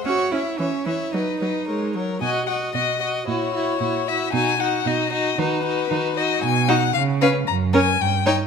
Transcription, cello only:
X:1
M:2/4
L:1/8
Q:1/4=114
K:B
V:1 name="Cello" clef=bass
F E C E | D3 z | B,,2 B,,2 | A,,2 A,,2 |
B,,2 B,,2 | D,2 D,2 | [K:F#] B,,2 C,2 | F,,2 =G,,2 |]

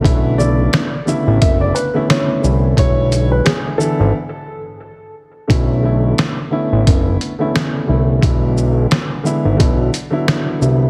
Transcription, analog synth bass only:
X:1
M:4/4
L:1/16
Q:"Swing 16ths" 1/4=88
K:Bdor
V:1 name="Analog synth bass" clef=bass
B,,,4 z3 A,,, F,,,2 z4 =C,,2 | B,,,4 z3 G,,, z8 | B,,,4 z3 A,,, F,,,2 z4 =C,,2 | B,,,4 z3 G,,, B,,,2 z4 =C,,2 |]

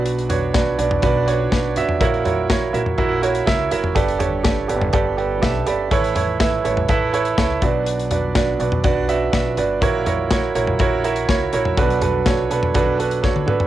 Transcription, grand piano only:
X:1
M:4/4
L:1/8
Q:1/4=123
K:Bm
V:1 name="Grand piano"
[DFBd] [DFBc] [DFBd] [DFBd] [DFBd] [DFBc] [DFBd] [DFBe] | [EF^Ac] [EFAc] [EFAc] [EFAe] [EFAe] [EFAc] [EFAe] [EFAe] | [GABd] [GABc] [GABd] [GABd] [GABd] [GABdg] [GABea] [GABdb] | [EABc] [EABc] [EABe] [EABc] [EABe] [EABc] [EABc] [DFBd]- |
[DFBd] [DFBd] [DFBd] [DFBd] [DFBd] [DFBe] [DFBe] [DFBd] | [EF^Ac] [EFAc] [EFAc] [EFAc] [EFAc] [EFAe] [EFAc] [EFAc] | [DFAB] [DFAB] [DFAc] [DFAB] [DFAB] [DFAB] [DFAc] [DFAB] |]
V:2 name="Grand piano" clef=bass
[B,,F,]2 z6 | [^A,,^A,]3 z4 z | [G,,D,]3 z4 z | [A,,E,]3 z4 [B,,F,]- |
[B,,F,]2 z6 | [^A,,^A,]3 z4 z | [B,,F,]3 z4 z |]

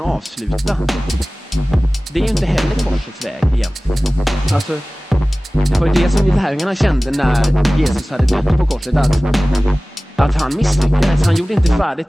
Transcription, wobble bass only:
X:1
M:4/4
L:1/16
Q:"Swing 16ths" 1/4=142
K:Gm
V:1 name="Wobble bass" clef=bass
G,,, z3 G,,,6 C,, z3 G,,,2 | G,,, z3 G,,,8 z4 | G,,, z3 G,,,6 G,, z4 z | G,,,2 z2 G,,,8 z4 |
G,,,2 z2 G,,,6 C,,2 z2 G,,,2 | G,,,2 z2 G,,,8 z4 | G,,,2 z2 G,,,6 G,,2 z2 B,,,2 |]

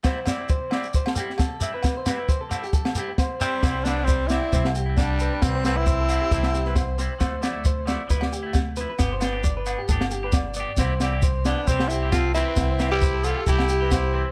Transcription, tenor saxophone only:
X:1
M:4/4
L:1/16
Q:"Swing 16ths" 1/4=134
K:C
V:1 name="Tenor saxophone"
z16 | z12 z2 C2- | C2 D2 C2 E4 z2 D4 | C2 C E8- E3 z2 |
z16 | z16 | z6 D2 C2 E2 F2 E2- | E3 G3 A2 G4 G3 z |]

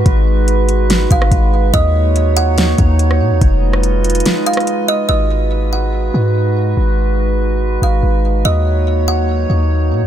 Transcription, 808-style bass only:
X:1
M:4/4
L:1/16
Q:1/4=143
K:Abdor
V:1 name="808-style bass" clef=bass
A,,,8- A,,,2 A,,,2 A,,,4 | E,,8- E,,2 E,,4 B,, E,, | F,,,8 z8 | A,,,8- A,,,2 A,,6 |
A,,,8- A,,,2 A,,,2 A,,,4 | E,,8- E,,2 E,,4 B,, E,, |]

